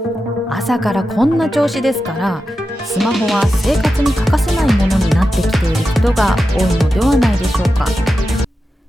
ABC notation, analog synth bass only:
X:1
M:4/4
L:1/16
Q:1/4=142
K:Gdor
V:1 name="Analog synth bass" clef=bass
z16 | z16 | z A,,, A,,, A,,, z A,,, A,,, A,,, z A,,, A,,, A,,, z G,,, B,,, B,,, | z A,,, A,,, A,,, z A,,, A,, A,,, z A,,, A,,, A,,, z A,,, A,,, A,,, |
z B,,, B,,, B,,, z B,,, B,,, B,,, z B,,, B,,, B,,, z F,,, C,, C,, |]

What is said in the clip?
朝からこんな調子ですからスマホは生活に欠かせないものになってきている人が多いのではないでしょうか。